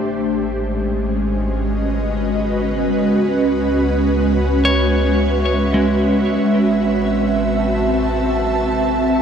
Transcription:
0, 0, Header, 1, 4, 480
1, 0, Start_track
1, 0, Key_signature, 4, "minor"
1, 0, Tempo, 500000
1, 8843, End_track
2, 0, Start_track
2, 0, Title_t, "Ambient pad"
2, 0, Program_c, 0, 92
2, 0, Note_on_c, 0, 56, 70
2, 159, Note_on_c, 0, 61, 81
2, 896, Note_on_c, 0, 66, 80
2, 1222, Note_on_c, 0, 71, 87
2, 1314, Note_on_c, 0, 75, 75
2, 3089, Note_off_c, 0, 75, 0
2, 4337, Note_on_c, 0, 76, 75
2, 6146, Note_on_c, 0, 60, 77
2, 6151, Note_off_c, 0, 56, 0
2, 6153, Note_off_c, 0, 61, 0
2, 6663, Note_on_c, 0, 81, 76
2, 8843, Note_off_c, 0, 60, 0
2, 8843, Note_off_c, 0, 66, 0
2, 8843, Note_off_c, 0, 71, 0
2, 8843, Note_off_c, 0, 76, 0
2, 8843, Note_off_c, 0, 81, 0
2, 8843, End_track
3, 0, Start_track
3, 0, Title_t, "Clean electric guitar"
3, 0, Program_c, 1, 27
3, 4464, Note_on_c, 1, 73, 77
3, 5510, Note_on_c, 1, 56, 48
3, 6313, Note_off_c, 1, 73, 0
3, 8843, Note_off_c, 1, 56, 0
3, 8843, End_track
4, 0, Start_track
4, 0, Title_t, "Sub bass"
4, 0, Program_c, 2, 38
4, 16, Note_on_c, 2, 32, 79
4, 3049, Note_off_c, 2, 32, 0
4, 3093, Note_on_c, 2, 37, 85
4, 6124, Note_off_c, 2, 37, 0
4, 6163, Note_on_c, 2, 33, 88
4, 8843, Note_off_c, 2, 33, 0
4, 8843, End_track
0, 0, End_of_file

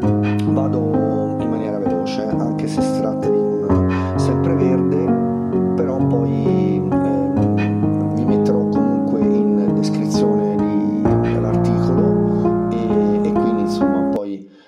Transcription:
0, 0, Header, 1, 2, 480
1, 0, Start_track
1, 0, Tempo, 918836
1, 13, Time_signature, 4, 2, 24, 8
1, 7399, End_track
2, 0, Start_track
2, 0, Title_t, "Felt piano"
2, 0, Program_c, 0, 0
2, 0, Control_c, 0, 64, 127
2, 15, Note_on_c, 0, 44, 55
2, 19, Control_c, 0, 64, 0
2, 111, Control_c, 0, 64, 127
2, 247, Note_on_c, 0, 51, 44
2, 489, Note_on_c, 0, 60, 50
2, 729, Note_on_c, 0, 63, 44
2, 962, Note_off_c, 0, 60, 0
2, 970, Note_on_c, 0, 60, 47
2, 1188, Note_off_c, 0, 51, 0
2, 1215, Note_on_c, 0, 51, 47
2, 1441, Note_off_c, 0, 60, 0
2, 1449, Note_on_c, 0, 60, 55
2, 1669, Note_off_c, 0, 63, 0
2, 1685, Note_on_c, 0, 68, 50
2, 1912, Note_off_c, 0, 44, 0
2, 1912, Note_off_c, 0, 51, 0
2, 1916, Note_off_c, 0, 60, 0
2, 1921, Note_off_c, 0, 68, 0
2, 1930, Note_on_c, 0, 42, 60
2, 1939, Control_c, 0, 64, 0
2, 2023, Control_c, 0, 64, 127
2, 2169, Note_on_c, 0, 49, 46
2, 2409, Note_on_c, 0, 54, 46
2, 2652, Note_on_c, 0, 58, 49
2, 2878, Note_off_c, 0, 54, 0
2, 2886, Note_on_c, 0, 54, 53
2, 3110, Note_off_c, 0, 49, 0
2, 3130, Note_on_c, 0, 49, 47
2, 3365, Note_off_c, 0, 54, 0
2, 3372, Note_on_c, 0, 54, 51
2, 3591, Note_off_c, 0, 58, 0
2, 3613, Note_on_c, 0, 61, 49
2, 3830, Note_off_c, 0, 42, 0
2, 3831, Note_off_c, 0, 49, 0
2, 3838, Note_off_c, 0, 54, 0
2, 3845, Note_off_c, 0, 61, 0
2, 3847, Note_on_c, 0, 44, 54
2, 3858, Control_c, 0, 64, 0
2, 3946, Control_c, 0, 64, 127
2, 4089, Note_on_c, 0, 51, 48
2, 4325, Note_on_c, 0, 56, 50
2, 4572, Note_on_c, 0, 61, 51
2, 4806, Note_off_c, 0, 56, 0
2, 4814, Note_on_c, 0, 56, 50
2, 5031, Note_off_c, 0, 51, 0
2, 5055, Note_on_c, 0, 51, 53
2, 5290, Note_off_c, 0, 56, 0
2, 5297, Note_on_c, 0, 56, 56
2, 5514, Note_off_c, 0, 61, 0
2, 5531, Note_on_c, 0, 63, 51
2, 5752, Note_off_c, 0, 44, 0
2, 5756, Note_off_c, 0, 51, 0
2, 5763, Note_off_c, 0, 56, 0
2, 5767, Note_off_c, 0, 63, 0
2, 5773, Note_on_c, 0, 46, 60
2, 5774, Note_on_c, 0, 34, 56
2, 5783, Control_c, 0, 64, 0
2, 5859, Control_c, 0, 64, 127
2, 6015, Note_on_c, 0, 53, 45
2, 6255, Note_on_c, 0, 56, 48
2, 6503, Note_on_c, 0, 65, 48
2, 6731, Note_off_c, 0, 56, 0
2, 6739, Note_on_c, 0, 56, 49
2, 6956, Note_off_c, 0, 53, 0
2, 6969, Note_off_c, 0, 65, 0
2, 6977, Note_on_c, 0, 65, 53
2, 7214, Note_on_c, 0, 61, 52
2, 7399, Note_off_c, 0, 34, 0
2, 7399, Note_off_c, 0, 46, 0
2, 7399, Note_off_c, 0, 56, 0
2, 7399, Note_off_c, 0, 61, 0
2, 7399, Note_off_c, 0, 65, 0
2, 7399, End_track
0, 0, End_of_file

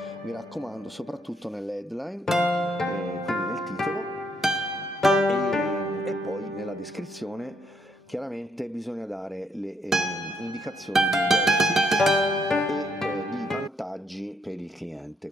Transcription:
0, 0, Header, 1, 3, 480
1, 0, Start_track
1, 0, Tempo, 500000
1, 13135, End_track
2, 0, Start_track
2, 0, Title_t, "Koto"
2, 0, Program_c, 0, 107
2, 0, Note_on_c, 0, 79, 79
2, 700, Note_off_c, 0, 79, 0
2, 2218, Note_on_c, 0, 77, 77
2, 4212, Note_off_c, 0, 77, 0
2, 4259, Note_on_c, 0, 79, 83
2, 4844, Note_on_c, 0, 67, 71
2, 5551, Note_off_c, 0, 79, 0
2, 7703, Note_off_c, 0, 67, 0
2, 9524, Note_on_c, 0, 80, 78
2, 10516, Note_on_c, 0, 79, 79
2, 10573, Note_off_c, 0, 80, 0
2, 10685, Note_on_c, 0, 77, 72
2, 10850, Note_off_c, 0, 79, 0
2, 10854, Note_on_c, 0, 79, 84
2, 11012, Note_on_c, 0, 80, 91
2, 11069, Note_off_c, 0, 79, 0
2, 11131, Note_off_c, 0, 80, 0
2, 11135, Note_on_c, 0, 80, 84
2, 11290, Note_on_c, 0, 79, 73
2, 11347, Note_off_c, 0, 80, 0
2, 11438, Note_on_c, 0, 80, 83
2, 11495, Note_off_c, 0, 79, 0
2, 11579, Note_on_c, 0, 79, 90
2, 11636, Note_off_c, 0, 80, 0
2, 12069, Note_off_c, 0, 77, 0
2, 13135, Note_off_c, 0, 79, 0
2, 13135, End_track
3, 0, Start_track
3, 0, Title_t, "Koto"
3, 0, Program_c, 1, 107
3, 0, Note_on_c, 1, 55, 63
3, 0, Note_on_c, 1, 62, 42
3, 0, Note_on_c, 1, 67, 41
3, 0, Note_on_c, 1, 68, 39
3, 0, Note_on_c, 1, 74, 42
3, 295, Note_off_c, 1, 62, 0
3, 780, Note_off_c, 1, 55, 0
3, 782, Note_off_c, 1, 67, 0
3, 1285, Note_off_c, 1, 68, 0
3, 1785, Note_off_c, 1, 74, 0
3, 2186, Note_on_c, 1, 53, 50
3, 2685, Note_on_c, 1, 60, 42
3, 3152, Note_on_c, 1, 65, 35
3, 3640, Note_on_c, 1, 67, 47
3, 4574, Note_off_c, 1, 60, 0
3, 4831, Note_on_c, 1, 55, 60
3, 5034, Note_off_c, 1, 53, 0
3, 5037, Note_off_c, 1, 65, 0
3, 5306, Note_on_c, 1, 62, 39
3, 5510, Note_off_c, 1, 67, 0
3, 7161, Note_off_c, 1, 62, 0
3, 7636, Note_off_c, 1, 55, 0
3, 11516, Note_on_c, 1, 55, 56
3, 12005, Note_on_c, 1, 62, 46
3, 12494, Note_on_c, 1, 67, 44
3, 12964, Note_on_c, 1, 68, 47
3, 13135, Note_off_c, 1, 55, 0
3, 13135, Note_off_c, 1, 62, 0
3, 13135, Note_off_c, 1, 67, 0
3, 13135, Note_off_c, 1, 68, 0
3, 13135, End_track
0, 0, End_of_file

